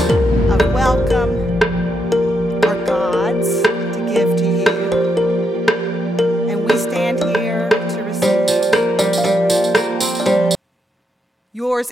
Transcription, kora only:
0.00 0.14 F3 loud
0.00 0.14 G3 medium
0.00 1.25 A#3 loud
0.00 0.62 C4 loud
0.00 0.89 D4 medium
8.22 8.98 G3 medium
8.48 9.48 F3 medium
8.73 9.75 A#3 medium
8.99 9.23 G3 loud
9.24 10.24 G3 medium
9.49 10.55 F3 medium
9.75 10.55 A#3 medium
10.00 10.55 C4 medium
10.26 10.55 G3 medium

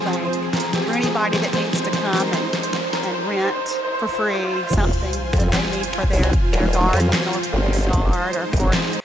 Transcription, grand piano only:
0.00 0.17 C5 medium
0.23 0.47 C5 medium
0.53 0.69 A#4 medium
0.73 0.97 G4 medium
1.03 1.19 G#4 medium
1.23 1.47 C5 medium
1.53 1.77 C5 medium
1.83 2.07 C5 medium
2.13 2.29 A#4 medium
2.33 2.57 C5 medium
2.63 2.87 C5 medium
2.93 3.09 A#4 medium
3.13 3.37 C5 loud
3.43 3.52 C5 medium
3.53 3.77 C5 loud
3.83 3.92 C5 medium
3.93 4.12 C5 loud
4.13 4.32 C5 loud
4.33 4.52 C5 loud
4.53 4.72 C5 loud

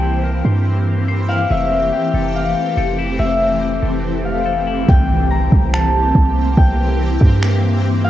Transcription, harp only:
0.00 1.36 G5 medium
0.00 0.42 A5 medium
1.28 1.57 F5 medium
1.51 2.41 E5 loud
1.92 3.47 G5 medium
2.35 3.25 F5 medium
3.19 4.31 E5 loud
4.25 5.91 F5 medium
4.89 6.44 G5 loud
5.30 5.79 A#5 medium
5.73 7.18 A5 medium
6.57 8.09 G5 loud
8.04 8.09 F5 medium

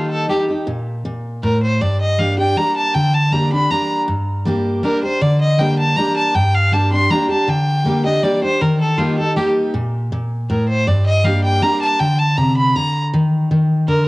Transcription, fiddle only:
0.10 0.28 A4 medium
0.29 0.41 G4 medium
1.43 1.61 A#4 medium
1.63 1.83 C5 medium
1.81 2.00 D5 medium
2.01 2.21 D#5 medium
2.19 2.38 F5 medium
2.39 2.59 G5 medium
2.57 2.76 A#5 medium
2.76 2.96 A5 loud
2.94 3.16 G5 medium
3.14 3.34 A5 loud
3.32 3.52 A#5 medium
3.52 3.72 B5 loud
3.71 3.99 A#5 medium
4.84 5.02 A#4 medium
5.03 5.23 C5 medium
5.21 5.40 D5 medium
5.41 5.60 D#5 medium
5.59 5.78 G5 medium
5.79 5.98 A5 medium
5.97 6.16 A#5 loud
6.16 6.36 A5 loud
6.35 6.56 G5 medium
6.55 6.75 F5 loud
6.73 6.92 A5 medium
6.92 7.12 C6 loud
7.11 7.30 A#5 medium
7.31 7.51 A5 medium
7.49 8.05 G5 medium
8.06 8.25 D#5 medium
8.24 8.43 D5 medium
8.44 8.63 C5 medium
8.62 8.80 A#4 medium
8.81 9.00 A4 medium
8.98 9.18 F4 medium
9.18 9.35 A4 medium
9.36 9.48 G4 medium
10.50 10.68 A#4 medium
10.69 10.88 C5 loud
10.87 11.06 D5 medium
11.06 11.26 D#5 medium
11.24 11.43 F5 medium
11.44 11.64 G5 medium
11.62 11.81 A#5 loud
11.82 12.01 A5 loud
12.00 12.20 G5 medium
12.19 12.39 A5 loud
12.37 12.56 A#5 medium
12.57 12.77 B5 loud
12.76 13.04 A#5 loud
13.88 14.06 A#4 medium

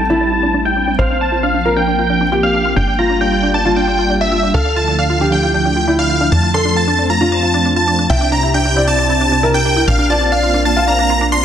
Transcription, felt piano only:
0.10 0.90 E4 medium
0.99 1.56 C5 medium
1.65 2.23 A#4 medium
2.32 2.90 G4 medium
2.99 3.57 F4 medium
3.65 4.45 F4 medium
4.54 5.12 A4 medium
5.21 5.79 G4 medium
5.88 6.45 E4 medium
6.54 7.12 A4 medium
7.21 8.01 F4 medium
8.10 8.68 E5 medium
8.76 9.34 D5 medium
9.43 10.01 A#4 medium
10.10 10.68 D5 medium
10.76 11.44 F5 medium

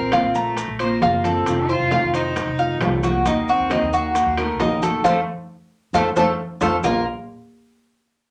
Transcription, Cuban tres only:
0.00 0.12 A#4 medium
0.13 0.34 F4 medium
0.35 0.79 A#5 medium
0.80 1.01 C5 medium
1.02 1.24 F4 medium
1.25 1.68 A4 medium
1.69 1.91 C5 medium
1.92 2.13 F5 medium
2.14 2.58 C5 medium
2.59 3.02 F5 medium
3.04 3.26 F#4 medium
3.26 3.48 D#4 medium
3.49 3.70 F#4 medium
3.71 3.93 D#4 medium
3.93 4.37 F#4 medium
4.38 4.60 A#4 medium
4.60 4.82 D#4 medium
4.83 5.03 A4 medium
5.04 5.19 F4 loud
5.04 5.19 A4 medium
5.04 5.19 C5 medium
5.94 6.09 F4 loud
5.94 6.09 A4 loud
5.94 6.09 C5 medium
6.17 6.31 F4 medium
6.17 6.31 A4 medium
6.17 6.31 C5 loud
6.61 6.76 F4 medium
6.61 6.76 A4 medium
6.61 6.76 C5 medium
6.84 7.05 A#3 medium
6.84 7.05 F4 medium
6.84 7.05 A#4 loud

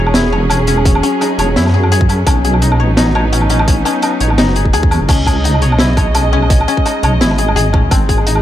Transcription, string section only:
0.00 5.05 F#3 medium
0.00 2.24 C#4 medium
0.00 2.24 G#4 medium
2.27 5.06 B3 medium
2.27 5.06 D#4 medium
5.09 7.88 C#3 medium
5.09 8.41 G#3 medium
5.09 7.88 D#5 medium
7.91 8.41 D#4 medium
7.91 8.41 G#4 medium

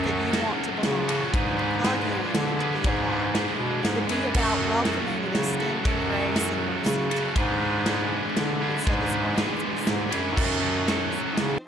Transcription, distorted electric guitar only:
0.00 0.30 F#3 medium
0.06 0.30 C#4 medium
0.06 0.31 F#4 medium
0.06 0.32 A4 medium
0.31 1.31 F#3 medium
0.31 1.09 C#4 loud
0.31 1.08 F#4 loud
0.31 1.07 A4 loud
1.08 1.33 C#4 medium
1.08 1.32 F#4 medium
1.08 1.32 A4 medium
1.33 1.83 G#3 loud
1.33 1.60 D4 medium
1.33 1.59 G#4 medium
1.33 1.58 B4 loud
1.58 1.84 D4 medium
1.58 1.84 G#4 medium
1.58 1.85 B4 medium
1.84 2.83 G#3 loud
1.84 2.60 D4 loud
1.84 2.58 G#4 loud
1.84 2.57 B4 loud
2.58 2.84 D4 medium
2.58 2.85 G#4 medium
2.58 2.85 B4 medium
2.84 3.33 G#3 medium
2.84 3.10 D4 loud
2.84 3.09 G#4 medium
2.84 3.08 B4 loud
3.09 3.34 D4 medium
3.09 3.35 G#4 medium
3.09 3.35 B4 medium
3.34 4.33 G#3 loud
3.34 4.11 D4 medium
3.34 4.10 G#4 loud
3.34 4.09 B4 medium
4.10 4.34 D4 medium
4.10 4.34 G#4 medium
4.10 4.34 B4 medium
4.35 4.84 F#3 medium
4.35 4.61 C#4 medium
4.35 4.61 F#4 loud
4.35 4.60 A4 loud
4.60 4.85 C#4 medium
4.60 4.86 F#4 medium
4.60 4.86 A4 medium
4.85 5.84 F#3 loud
4.85 5.60 C#4 loud
4.85 5.59 F#4 loud
4.85 5.58 A4 loud
5.60 5.85 C#4 medium
5.60 5.85 F#4 medium
5.60 5.86 A4 medium
5.85 6.34 F#3 loud
5.85 6.11 C#4 loud
5.85 6.10 F#4 loud
5.85 6.09 A4 loud
6.10 6.34 C#4 medium
6.10 6.35 F#4 medium
6.10 6.35 A4 medium
6.35 7.34 F#3 loud
6.35 7.10 C#4 loud
6.35 7.09 F#4 loud
6.35 7.08 A4 loud
7.10 7.35 C#4 medium
7.10 7.34 F#4 medium
7.10 7.34 A4 medium
7.35 7.85 G#3 medium
7.35 7.62 D4 loud
7.35 7.61 G#4 loud
7.35 7.60 B4 loud
7.60 7.85 D4 medium
7.60 7.86 G#4 medium
7.60 7.87 B4 medium
7.85 8.85 G#3 loud
7.85 8.62 D4 loud
7.85 8.60 G#4 loud
7.85 8.60 B4 loud
8.61 8.85 D4 medium
8.61 8.86 G#4 medium
8.61 8.87 B4 medium
8.86 9.34 G#3 loud
8.86 9.12 D4 medium
8.86 9.11 G#4 loud
8.86 9.10 B4 loud
9.11 9.35 D4 medium
9.11 9.36 G#4 medium
9.11 9.37 B4 medium
9.36 10.35 G#3 medium
9.36 10.11 D4 loud
9.36 10.10 G#4 medium
9.36 10.09 B4 loud
10.11 10.36 D4 medium
10.11 10.35 G#4 medium
10.11 10.35 B4 medium
10.36 10.86 F#3 medium
10.36 10.63 C#4 loud
10.36 10.62 F#4 loud
10.36 10.61 A4 loud
10.61 10.87 C#4 medium
10.61 10.87 F#4 medium
10.61 10.88 A4 medium
10.86 11.58 F#3 loud
10.86 11.58 C#4 loud
10.86 11.58 F#4 loud
10.86 11.58 A4 loud

